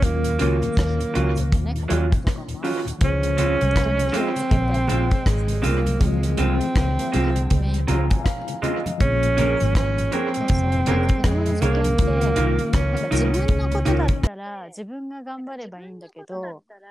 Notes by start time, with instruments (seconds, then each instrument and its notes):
0.00 fingered electric bass D#2, tine electric piano D#3 F#3 A#3, kick, closed hi-hat
0.04 alto saxophone A#3, tine electric piano C#4 F4
0.24 tonewheel organ D#2 A#2, closed hi-hat
0.39 fingered electric bass C#2, clean electric guitar F#3 C#4 F4, tonewheel organ F#3 C#4 F4, alto saxophone A#3, closed hi-hat
0.62 tonewheel organ D#2 A#2, closed hi-hat
0.77 fingered electric bass D#2, kick, cross-stick, closed hi-hat
1.00 tonewheel organ D#2 A#2, closed hi-hat
1.13 fingered electric bass C#2, tonewheel organ F#3 C#4 F4, clean electric guitar F#3 C#4 F4, closed hi-hat
1.36 tonewheel organ D#2 A#2, closed hi-hat
1.52 fingered electric bass D#2, kick, closed hi-hat
1.73 tonewheel organ D#2 A#2, closed hi-hat
1.88 fingered electric bass D#2, tonewheel organ F#3 C#4 F4, clean electric guitar F#3 C#4 F4, closed hi-hat
2.11 tonewheel organ D#2 A#2, muted clean electric guitar stroke, kick, closed hi-hat
2.27 kick, cross-stick, closed hi-hat
2.48 tonewheel organ D#2 A#2, closed hi-hat
2.63 tonewheel organ F#3 C#4 F4, clean electric guitar F#3 C#4 F4, open hi-hat
2.85 tonewheel organ D#2 A#2, muted clean electric guitar stroke, closed hi-hat
2.99 fingered electric bass C#2, tine electric piano F3 G#3 C5, kick, closed hi-hat, low conga
3.03 alto saxophone C#4, tine electric piano F4 G#4
3.23 tonewheel organ C#3 G#3, closed hi-hat
3.37 clean electric guitar G#3 C4 F4, tonewheel organ C4 C#4 F4, closed hi-hat, low conga
3.61 fingered electric bass C2, tonewheel organ C#3 G#3, closed hi-hat
3.76 kick, cross-stick, closed hi-hat, high conga
3.98 tonewheel organ C#3 G#3, closed hi-hat
4.12 clean electric guitar G#3 C4 F4, tonewheel organ C4 C#4 F4, alto saxophone C4, closed hi-hat, high conga
4.36 tonewheel organ C#3 G#3, closed hi-hat
4.51 fingered electric bass A#1, kick, closed hi-hat, low conga
4.74 tonewheel organ C#3 G#3, closed hi-hat
4.88 fingered electric bass A#1, clean electric guitar G#3 C4 F4, tonewheel organ C4 C#4 F4, closed hi-hat, low conga
5.10 tonewheel organ C#3 G#3, muted clean electric guitar stroke, kick, closed hi-hat
5.26 fingered electric bass G#1, alto saxophone G#3, kick, cross-stick, closed hi-hat
5.47 tonewheel organ C#3 G#3, closed hi-hat
5.62 fingered electric bass C2, clean electric guitar G#3 C4 F4, alto saxophone A#3, tonewheel organ C4 C#4 F4, closed hi-hat, low conga
5.85 tonewheel organ C#3 G#3, closed hi-hat, high conga
5.98 fingered electric bass C#2, tine electric piano E3 G#3 C4 F4, alto saxophone G#3, kick, closed hi-hat, low conga
6.04 tine electric piano F3 G#4
6.23 tonewheel organ C#3 G#3, closed hi-hat
6.37 fingered electric bass C2, clean electric guitar G#3 C4 F4, tonewheel organ C4 C#4 F4, alto saxophone C4, closed hi-hat, low conga
6.60 tonewheel organ C#3 G#3, closed hi-hat
6.76 fingered electric bass C#2, kick, cross-stick, closed hi-hat, high conga
6.98 tonewheel organ C#3 G#3, closed hi-hat
7.12 fingered electric bass C2, clean electric guitar G#3 C4 F4, tonewheel organ C4 C#4 F4, closed hi-hat, high conga
7.36 tonewheel organ C#3 G#3, closed hi-hat
7.50 fingered electric bass C#2, kick, closed hi-hat, low conga
7.73 tonewheel organ C#3 G#3, closed hi-hat
7.87 fingered electric bass C#2, clean electric guitar G#3 C4 F4, tonewheel organ C4 C#4 F4, tine electric piano A#5, closed hi-hat, low conga
8.10 tonewheel organ C#3 G#3, tine electric piano G#5, muted clean electric guitar stroke, kick, closed hi-hat
8.24 tine electric piano F5, kick, cross-stick, closed hi-hat
8.48 tonewheel organ C#3 G#3, closed hi-hat
8.62 clean electric guitar G#3 C4 F4, tonewheel organ C4 C#4 F4, tine electric piano D#5, closed hi-hat, low conga
8.85 tonewheel organ C#3 G#3, muted clean electric guitar stroke, closed hi-hat, high conga
8.98 fingered electric bass A#1, tine electric piano F3 G#3 A#3, alto saxophone C#4, kick, closed hi-hat, low conga
9.03 tine electric piano C4 G#4
9.09 tine electric piano F4
9.23 tonewheel organ A#2 F3, closed hi-hat
9.37 tonewheel organ A#3 C#4 G#4, clean electric guitar C#4 G#4 A#4, closed hi-hat, low conga
9.60 fingered electric bass G#1, tonewheel organ A#2 F3, closed hi-hat
9.75 alto saxophone C#4, kick, cross-stick, closed hi-hat, high conga
9.98 tonewheel organ A#2 F3, closed hi-hat
10.12 tonewheel organ A#3 C#4 G#4, alto saxophone C4, clean electric guitar C#4 G#4 A#4, closed hi-hat, high conga
10.34 tonewheel organ A#2 F3, closed hi-hat
10.48 fingered electric bass F1, kick, closed hi-hat, low conga
10.72 tonewheel organ A#2 F3, closed hi-hat
10.86 fingered electric bass F1, tonewheel organ A#3 C#4 G#4, clean electric guitar C#4 G#4 A#4, closed hi-hat, low conga
11.09 tonewheel organ A#2 F3, muted clean electric guitar stroke, kick, closed hi-hat
11.24 fingered electric bass F2, alto saxophone G#3, kick, cross-stick, closed hi-hat
11.46 tonewheel organ A#2 F3, closed hi-hat
11.61 fingered electric bass C2, tonewheel organ A#3 C#4 G#4, alto saxophone A#3, clean electric guitar C#4 G#4 A#4, closed hi-hat, low conga
11.84 tonewheel organ A#2 F3, closed hi-hat, high conga
11.96 fingered electric bass C#2, tine electric piano D#3 G#3 A#3, kick, closed hi-hat, low conga
12.01 tine electric piano C#4 F4
12.21 tonewheel organ C#3 G#3, closed hi-hat
12.36 fingered electric bass C2, tonewheel organ A#3 D#4 F4, clean electric guitar D#4 F4 A#4, closed hi-hat, low conga
12.59 tonewheel organ C#3 G#3, closed hi-hat
12.73 fingered electric bass C#2, alto saxophone C#4, kick, cross-stick, closed hi-hat, high conga
12.97 tonewheel organ C#3 G#3, closed hi-hat
13.11 fingered electric bass C2, tonewheel organ A#3 D#4 F4, alto saxophone C#4, clean electric guitar D#4 F4 A#4, closed hi-hat, high conga
13.34 tonewheel organ C#3 G#3, closed hi-hat
13.48 fingered electric bass C#2, kick, closed hi-hat, low conga
13.71 tonewheel organ C#3 G#3, closed hi-hat
13.85 fingered electric bass C#2, tonewheel organ A#3 D#4 F4, clean electric guitar D#4 F4 A#4, closed hi-hat, low conga
14.08 tonewheel organ C#3 G#3, muted clean electric guitar stroke, kick, closed hi-hat
14.23 kick, cross-stick, closed hi-hat